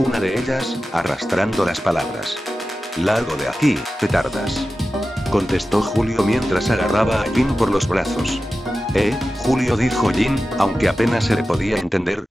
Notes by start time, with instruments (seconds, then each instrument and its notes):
Already playing: 808-style bass G#1, ambient pad F4 C5 D#5 G5
0.04 synth stab A#3 B3 D#4 G#4, closed hi-hat, tambourine
0.14 ambient pad G#4, open hi-hat, tambourine
0.27 closed hi-hat, tambourine
0.37 808-style bass G#1, clap, closed hi-hat, tambourine
0.61 synth stab A#3 B3 D#4 F#4, clap, open hi-hat, tambourine
0.65 ambient pad D#5
0.75 808-style bass G#1, closed hi-hat, tambourine
0.84 clap, tambourine
0.98 closed hi-hat
1.07 808-style bass D#1, clap, open hi-hat, tambourine
1.21 synth stab A#3 B3 D#4 F#4, tambourine
1.29 ambient pad A#5, clap, closed hi-hat, tambourine
1.44 808-style bass G#1
1.54 synth stab A#3 B3 D#4 F#4, clap, open hi-hat, tambourine
1.68 closed hi-hat, tambourine
1.77 808-style bass G#1, clap, tambourine
1.91 closed hi-hat, tambourine
2.00 synth stab A#3 B3 D#4 F#4, clap, open hi-hat, tambourine
2.14 closed hi-hat, tambourine
2.23 808-style bass G#1, clap, closed hi-hat, tambourine
2.38 clap, tambourine
2.47 synth stab A#3 B3 D#4 F#4, clap, open hi-hat, tambourine
2.61 808-style bass G#1, clap, closed hi-hat, tambourine
2.69 clap, tambourine
2.84 clap, closed hi-hat
2.93 808-style bass D#1, clap, open hi-hat, tambourine
3.07 synth stab A#3 B3 D#4 F#4, clap, closed hi-hat, tambourine
3.16 clap, closed hi-hat, tambourine
3.30 808-style bass G#1, synth stab A#3 B3 D#4 A#4, clap
3.40 clap, open hi-hat, tambourine
3.54 synth stab A#3 B3 D#4 F4, clap, closed hi-hat, tambourine
3.63 808-style bass G#2, clap, tambourine
3.77 synth stab A#3 B3 D#4 A#4, clap, closed hi-hat, tambourine
3.86 synth stab A#3 B3 D#4 F#4, clap, open hi-hat, tambourine
4.00 clap, closed hi-hat, tambourine
4.09 808-style bass F1, ambient pad F4 D#5, kick, closed hi-hat, crash, tambourine
4.32 synth stab G#3 C4 D#4 G4, open hi-hat, tambourine
4.47 808-style bass F1, ambient pad G5, snare, closed hi-hat, tambourine
4.56 ambient pad C5, snare, tambourine
4.70 closed hi-hat
4.79 808-style bass C2, open hi-hat, tambourine
4.93 synth stab G#3 C4 D#4 G4, digital synth lead D#5, tambourine
5.02 digital synth lead F5, closed hi-hat, tambourine
5.17 808-style bass F1, open hi-hat
5.26 synth stab G#3 C4 D#4 G4, kick, open hi-hat, tambourine
5.40 snare, closed hi-hat, tambourine
5.49 808-style bass F1, snare, tambourine
5.63 closed hi-hat, tambourine
5.72 synth stab G#3 C4 D#4 G4, open hi-hat, tambourine
5.86 digital synth lead D#5, closed hi-hat, tambourine
5.95 808-style bass F1, kick, closed hi-hat, tambourine
6.19 synth stab G#3 C4 D#4 G4, open hi-hat, tambourine
6.32 808-style bass F1, snare, closed hi-hat, tambourine
6.42 snare, tambourine
6.56 closed hi-hat
6.65 808-style bass C2, open hi-hat, tambourine
6.79 synth stab G#3 C4 D#4 G4, digital synth lead C5, tambourine
6.89 digital synth lead C5, closed hi-hat, tambourine
7.03 808-style bass F1, synth stab G#3 C4 D#4 A#4, digital synth lead C5
7.11 digital synth lead C5, kick, open hi-hat, tambourine
7.25 synth stab G#3 C4 D#4 G4, snare, closed hi-hat, tambourine
7.35 808-style bass G#1, snare, tambourine
7.49 synth stab A#3 B3 D#4 G#4, kick, closed hi-hat, tambourine
7.58 ambient pad G#4, open hi-hat, tambourine
7.72 closed hi-hat, tambourine
7.80 808-style bass G#1, ambient pad D#5 A#5, kick, closed hi-hat, tambourine
8.05 synth stab A#3 B3 D#4 F#4, open hi-hat, tambourine
8.19 808-style bass G#1, snare, closed hi-hat, tambourine
8.28 snare, tambourine
8.42 closed hi-hat
8.51 808-style bass D#1, open hi-hat, tambourine
8.65 synth stab A#3 B3 D#4 F#4, digital synth lead F#5, tambourine
8.75 digital synth lead G#5, closed hi-hat, tambourine
8.89 808-style bass G#1, open hi-hat
8.98 synth stab A#3 B3 D#4 F#4, kick, open hi-hat, tambourine
9.12 digital synth lead G#5, snare, closed hi-hat, tambourine
9.21 808-style bass G#1, digital synth lead G#5, snare, tambourine
9.35 closed hi-hat, tambourine
9.44 synth stab A#3 B3 D#4 F#4, open hi-hat, tambourine
9.58 closed hi-hat, tambourine
9.68 808-style bass G#1, kick, closed hi-hat, tambourine
9.82 digital synth lead F#5
9.91 synth stab A#3 B3 D#4 F#4, digital synth lead F#5, open hi-hat, tambourine
10.05 808-style bass G#1, snare, closed hi-hat, tambourine
10.14 snare, tambourine
10.28 closed hi-hat
10.37 808-style bass D#1, open hi-hat, tambourine
10.51 synth stab A#3 B3 D#4 F#4, digital synth lead D#5, closed hi-hat, tambourine
10.61 digital synth lead D#5, closed hi-hat, tambourine
10.75 808-style bass G#1, synth stab A#3 B3 D#4 A#4
10.83 kick, open hi-hat, tambourine
10.98 synth stab A#3 B3 D#4 F4, snare, closed hi-hat, tambourine
11.07 808-style bass G#2, snare, tambourine
11.21 synth stab A#3 B3 D#4 A#4, kick, closed hi-hat, tambourine
11.30 synth stab A#3 B3 D#4 F#4, open hi-hat, tambourine
11.44 closed hi-hat, tambourine
11.54 808-style bass F1, kick, closed hi-hat, tambourine
11.77 synth stab G#3 C4 D#4 G4, open hi-hat, tambourine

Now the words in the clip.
una de ellas, arrastrando las palabras. Largo de aquí, petardas. Contestó Julio mientras agarraba a Jin por los brazos. Eh, Julio dijo Jin, aunque apenas se le podía entender,